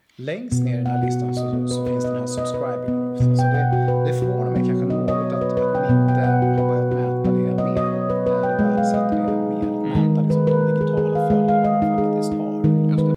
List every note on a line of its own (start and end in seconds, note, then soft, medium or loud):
0.52 3.17 B2 medium
0.52 0.85 B3 medium
0.86 1.37 F#5 soft
1.03 1.37 F#4 medium
1.37 1.86 D#5 soft
1.53 1.87 B3 soft
1.71 1.85 B4 soft
1.87 2.20 B4 medium
2.04 2.36 D#5 soft
2.38 2.71 D#5 medium
2.54 3.05 B4 soft
2.88 3.21 B3 medium
3.20 4.29 B2 medium
3.20 3.55 B3 medium
3.39 3.89 G5 soft
3.54 4.06 F#5 soft
3.73 4.06 F#4 medium
3.88 4.40 B4 medium
4.22 4.56 F#4 medium
4.56 5.65 F#3 medium
4.56 4.90 B3 medium
4.90 5.07 D#5 soft
5.08 5.58 C#5 medium
5.08 5.42 D#5 medium
5.41 5.56 B4 medium
5.57 5.91 B4 medium
5.75 6.07 G5 soft
5.89 6.99 B2 medium
5.89 6.24 B3 medium
6.08 6.58 G5 medium
6.24 6.76 F#5 soft
6.42 6.76 F#4 medium
6.58 7.10 B4 medium
6.91 7.26 F#4 medium
7.25 8.34 F#3 medium
7.25 7.59 B3 medium
7.58 7.75 D#5 medium
7.77 8.27 C#5 medium
7.77 8.11 D#5 medium
8.10 8.25 B4 medium
8.26 8.61 B4 medium
8.43 8.78 G5 soft
8.59 9.68 G#3 medium
8.77 9.28 F5 soft
8.94 9.46 D#5 medium
9.12 9.46 D#4 medium
9.28 9.80 G#4 medium
9.62 9.96 D#4 medium
9.95 11.04 D#3 medium
9.95 10.30 G#3 medium
10.30 10.46 B4 medium
10.47 10.97 A#4 medium
10.47 10.81 B4 medium
10.81 10.96 G#4 medium
10.97 11.31 G#4 medium
11.15 11.47 F5 soft
11.30 12.39 G#3 medium
11.48 11.98 F5 soft
11.64 12.16 D#5 medium
11.82 12.16 D#4 medium
11.98 12.49 G#4 medium
12.32 12.65 D#4 medium
12.64 13.15 D#3 medium
12.64 12.99 G#3 medium
12.98 13.14 B4 medium